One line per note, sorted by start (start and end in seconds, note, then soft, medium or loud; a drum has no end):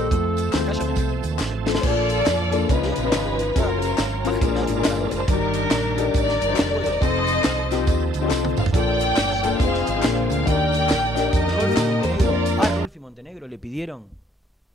0.00 0.54 A4 medium
0.11 0.48 F2 medium
0.11 1.80 F3 medium
0.11 0.41 A3 medium
0.11 1.80 A3 medium
0.11 0.41 C4 medium
0.11 1.80 C4 soft
0.11 0.41 F4 medium
0.11 0.17 G4 medium
0.11 0.42 A4 medium
0.11 kick loud
0.11 closed hi-hat medium
0.11 tambourine medium
0.16 1.82 A4 medium
0.37 closed hi-hat medium
0.37 tambourine medium
0.53 0.77 D#2 loud
0.53 0.60 G#3 medium
0.53 1.08 C4 medium
0.53 1.09 F4 medium
0.53 1.09 C5 medium
0.53 snare medium
0.53 clap medium
0.53 closed hi-hat medium
0.53 tambourine medium
0.59 1.11 A3 medium
0.80 0.95 D2 medium
0.80 closed hi-hat medium
0.80 tambourine medium
0.96 1.20 C2 medium
0.96 kick loud
0.96 closed hi-hat medium
0.96 tambourine medium
1.23 1.38 D#2 medium
1.23 closed hi-hat medium
1.23 tambourine soft
1.39 1.77 A1 medium
1.39 snare medium
1.39 clap medium
1.39 tambourine medium
1.66 1.76 A3 medium
1.66 1.77 C4 medium
1.66 1.77 F4 medium
1.66 1.78 A4 medium
1.66 1.83 C5 medium
1.66 snare medium
1.66 tambourine medium
1.75 snare medium
1.83 2.20 A#1 loud
1.83 2.49 A#2 medium
1.83 2.68 F3 medium
1.83 2.23 A#3 medium
1.83 2.68 A#3 medium
1.83 1.90 C4 soft
1.83 2.23 D4 medium
1.83 2.24 F4 medium
1.83 2.66 F4 medium
1.83 1.90 G#4 medium
1.83 2.68 A4 medium
1.83 2.66 A4 medium
1.83 2.70 D5 loud
1.83 kick loud
1.83 crash loud
1.83 tambourine medium
1.88 2.70 D4 medium
1.88 2.27 A4 medium
2.09 closed hi-hat medium
2.09 tambourine medium
2.26 2.64 F2 loud
2.26 snare loud
2.26 clap medium
2.26 closed hi-hat medium
2.26 tambourine medium
2.51 2.69 A#3 medium
2.51 2.69 D4 medium
2.51 2.69 F4 medium
2.51 2.70 A4 medium
2.51 closed hi-hat medium
2.51 tambourine medium
2.69 2.92 C#2 loud
2.69 3.35 C#3 medium
2.69 3.54 F3 medium
2.69 3.54 C#4 medium
2.69 2.99 C#4 medium
2.69 3.54 D#4 medium
2.69 3.00 D#4 medium
2.69 3.53 D#4 medium
2.69 3.00 F4 medium
2.69 3.53 F4 medium
2.69 2.76 A#4 medium
2.69 3.00 B4 medium
2.69 3.57 B4 loud
2.69 kick loud
2.69 closed hi-hat medium
2.69 tambourine medium
2.74 3.56 B4 medium
2.83 snare soft
2.96 3.11 A#1 medium
2.96 closed hi-hat medium
2.96 tambourine medium
3.03 3.39 C#4 medium
3.03 3.39 D#4 medium
3.03 3.39 F4 medium
3.03 3.40 B4 medium
3.12 3.50 G#1 medium
3.12 snare loud
3.12 clap loud
3.12 closed hi-hat medium
3.12 tambourine medium
3.39 closed hi-hat medium
3.39 tambourine medium
3.55 3.93 F#1 medium
3.55 4.40 F#3 medium
3.55 3.96 F#3 medium
3.55 3.96 C#4 medium
3.55 4.40 C#4 medium
3.55 4.39 C#4 medium
3.55 4.40 F4 medium
3.55 3.96 F4 medium
3.55 4.39 F4 medium
3.55 3.63 A4 medium
3.55 4.40 A#4 medium
3.55 4.43 A#4 medium
3.55 kick loud
3.55 closed hi-hat medium
3.55 tambourine medium
3.62 3.99 A#4 medium
3.82 closed hi-hat medium
3.82 tambourine medium
3.98 4.36 G#1 loud
3.98 snare medium
3.98 clap medium
3.98 closed hi-hat medium
3.98 tambourine medium
4.25 4.42 C#4 medium
4.25 4.41 F4 medium
4.25 4.42 F#4 medium
4.25 4.41 A#4 medium
4.25 closed hi-hat medium
4.25 tambourine medium
4.41 4.64 A#1 loud
4.41 5.08 A#2 medium
4.41 5.27 G#3 medium
4.41 4.72 D4 medium
4.41 5.27 D4 medium
4.41 5.27 F4 medium
4.41 4.72 F4 medium
4.41 4.72 G#4 medium
4.41 5.26 A#4 medium
4.41 4.72 A#4 medium
4.41 kick loud
4.41 closed hi-hat medium
4.41 tambourine medium
4.55 snare soft
4.67 4.83 G#1 loud
4.67 closed hi-hat medium
4.67 tambourine medium
4.76 5.12 D4 medium
4.76 5.12 F4 medium
4.76 5.12 G#4 medium
4.76 5.13 A#4 medium
4.84 5.08 G1 loud
4.84 snare loud
4.84 clap medium
4.84 closed hi-hat medium
4.84 tambourine loud
5.11 5.26 F#1 medium
5.11 closed hi-hat medium
5.11 tambourine medium
5.15 5.29 C5 medium
5.27 5.65 G1 loud
5.27 5.94 G2 medium
5.27 6.97 D#3 medium
5.27 5.68 D#3 medium
5.27 6.97 G3 medium
5.27 6.11 D4 medium
5.27 6.11 D#4 medium
5.27 5.35 F#4 medium
5.27 6.97 A#4 medium
5.27 5.69 A#4 medium
5.27 6.97 D5 medium
5.27 5.68 D5 medium
5.27 kick loud
5.27 closed hi-hat medium
5.27 tambourine medium
5.31 5.71 G4 medium
5.31 6.12 A#4 loud
5.54 closed hi-hat medium
5.54 tambourine medium
5.71 6.08 A#1 loud
5.71 snare loud
5.71 clap medium
5.71 closed hi-hat medium
5.71 tambourine medium
5.97 6.27 D4 medium
5.97 6.28 D#4 medium
5.97 6.28 G4 medium
5.97 6.02 A4 medium
5.97 closed hi-hat medium
5.97 tambourine medium
6.04 6.31 A#4 loud
6.14 6.37 A1 medium
6.14 6.97 A#4 medium
6.14 7.02 D5 loud
6.14 kick loud
6.14 closed hi-hat medium
6.14 tambourine medium
6.29 snare soft
6.41 6.56 G1 medium
6.41 closed hi-hat medium
6.41 tambourine medium
6.48 6.84 D4 medium
6.48 6.84 D#4 medium
6.48 6.53 F#4 medium
6.48 6.85 C5 medium
6.54 6.87 G4 medium
6.54 clap medium
6.54 tambourine medium
6.59 6.81 F1 medium
6.59 snare loud
6.59 closed hi-hat medium
6.84 6.99 E1 medium
6.84 closed hi-hat medium
6.84 tambourine medium
7.00 7.38 F1 loud
7.00 8.70 F3 medium
7.00 7.41 C4 medium
7.00 8.70 C4 medium
7.00 8.70 D#4 medium
7.00 7.41 D#4 medium
7.00 7.42 F4 medium
7.00 7.07 G4 medium
7.00 7.41 A4 medium
7.00 7.84 A4 medium
7.00 7.84 C5 medium
7.00 7.88 D#5 loud
7.00 kick loud
7.00 closed hi-hat medium
7.00 tambourine medium
7.06 8.72 A4 medium
7.27 closed hi-hat medium
7.27 tambourine medium
7.44 7.87 C2 loud
7.44 snare loud
7.44 clap medium
7.44 closed hi-hat medium
7.44 tambourine medium
7.71 8.01 C4 medium
7.71 8.01 D#4 medium
7.71 8.01 F4 medium
7.71 8.02 G4 loud
7.71 snare soft
7.71 closed hi-hat medium
7.71 tambourine medium
7.87 8.10 D#2 medium
7.87 kick loud
7.87 closed hi-hat medium
7.87 tambourine medium
8.14 8.29 D2 medium
8.14 closed hi-hat medium
8.14 tambourine medium
8.21 8.56 C4 medium
8.21 8.57 D#4 medium
8.21 8.57 F4 medium
8.21 8.26 G4 medium
8.28 8.54 C2 medium
8.28 8.60 A4 medium
8.28 snare medium
8.28 clap medium
8.28 tambourine medium
8.45 high tom medium
8.57 8.72 A1 medium
8.57 8.66 F5 medium
8.57 mid tom medium
8.57 tambourine medium
8.66 floor tom medium
8.72 9.11 A#1 loud
8.72 9.40 A#2 medium
8.72 9.57 F3 medium
8.72 9.58 A#3 medium
8.72 9.14 A#3 medium
8.72 9.58 D4 medium
8.72 9.14 D4 medium
8.72 9.14 F4 medium
8.72 9.58 A4 medium
8.72 9.15 A4 medium
8.72 9.57 D5 medium
8.72 9.56 G5 loud
8.72 kick loud
8.72 closed hi-hat medium
8.72 tambourine medium
8.99 closed hi-hat medium
8.99 tambourine medium
9.16 9.54 G1 loud
9.16 snare medium
9.16 clap medium
9.16 closed hi-hat medium
9.16 tambourine medium
9.43 9.60 A#3 medium
9.43 9.60 D4 medium
9.43 9.59 F4 medium
9.43 9.61 A4 loud
9.43 closed hi-hat medium
9.43 tambourine medium
9.58 9.83 F1 medium
9.58 10.03 F3 medium
9.58 10.02 C4 medium
9.58 9.90 C4 medium
9.58 10.03 D#4 medium
9.58 9.90 D#4 medium
9.58 9.91 F4 medium
9.58 10.02 G#4 medium
9.58 9.91 G#4 medium
9.58 10.27 F5 medium
9.58 kick loud
9.58 closed hi-hat medium
9.58 tambourine medium
9.62 10.27 G#4 medium
9.62 10.27 C5 medium
9.74 snare soft
9.86 10.02 G#1 medium
9.86 closed hi-hat medium
9.86 tambourine medium
9.94 10.01 C4 medium
9.94 10.03 D#4 medium
9.94 10.03 F4 medium
9.94 10.02 G#4 medium
10.02 10.27 A#1 loud
10.02 10.44 A#2 medium
10.02 10.46 D3 medium
10.02 10.45 A#3 medium
10.02 10.40 C4 medium
10.02 10.47 C4 medium
10.02 10.40 D4 medium
10.02 10.47 G#4 medium
10.02 10.40 G#4 medium
10.02 10.40 A#4 medium
10.02 snare loud
10.02 clap medium
10.02 closed hi-hat medium
10.02 tambourine medium
10.29 10.44 D2 medium
10.29 10.45 F5 loud
10.29 closed hi-hat medium
10.29 tambourine medium
10.45 10.93 D#2 loud
10.45 11.12 D#3 medium
10.45 12.16 D#3 medium
10.45 12.16 A#3 medium
10.45 10.86 D4 medium
10.45 10.86 D#4 medium
10.45 10.53 F4 medium
10.45 10.53 F#4 medium
10.45 10.87 A#4 medium
10.45 11.30 A#4 medium
10.45 11.30 D5 medium
10.45 11.33 G5 loud
10.45 kick loud
10.45 closed hi-hat medium
10.45 tambourine medium
10.51 12.19 G4 medium
10.51 10.89 G4 medium
10.72 closed hi-hat medium
10.72 tambourine medium
10.89 11.28 A#1 medium
10.89 snare loud
10.89 clap medium
10.89 closed hi-hat medium
10.89 tambourine medium
11.15 11.46 D4 loud
11.15 11.46 D#4 medium
11.15 11.46 G4 medium
11.15 11.47 A#4 loud
11.15 snare soft
11.15 closed hi-hat medium
11.15 tambourine medium
11.33 11.56 F2 medium
11.33 12.17 G4 medium
11.33 12.17 A#4 medium
11.33 12.03 D#5 loud
11.33 kick loud
11.33 closed hi-hat medium
11.33 tambourine medium
11.48 snare soft
11.60 11.75 G2 medium
11.60 closed hi-hat medium
11.60 tambourine soft
11.67 12.03 A#3 medium
11.67 12.03 D#4 medium
11.67 12.03 G4 medium
11.67 12.03 A#4 medium
11.77 11.99 A#2 loud
11.77 snare loud
11.77 clap medium
11.77 closed hi-hat medium
11.77 tambourine medium
12.03 12.18 E2 medium
12.03 12.20 C5 medium
12.03 closed hi-hat medium
12.03 tambourine medium
12.18 12.57 F2 loud
12.18 12.85 F3 medium
12.18 12.59 A#3 medium
12.18 12.85 A#3 medium
12.18 12.26 C#4 medium
12.18 12.85 D4 medium
12.18 12.60 F4 medium
12.18 12.27 A4 medium
12.18 12.60 A#4 medium
12.18 12.60 D5 loud
12.18 kick loud
12.18 closed hi-hat medium
12.18 tambourine medium
12.22 12.62 D4 medium
12.22 12.64 F4 medium
12.22 12.61 A#4 medium
12.22 12.85 A#4 medium
12.46 closed hi-hat medium
12.46 tambourine medium
12.62 12.85 F2 medium
12.62 12.85 D4 medium
12.62 12.85 F4 medium
12.62 12.85 A#4 medium
12.62 snare loud
12.62 clap medium
12.62 closed hi-hat medium
12.62 tambourine medium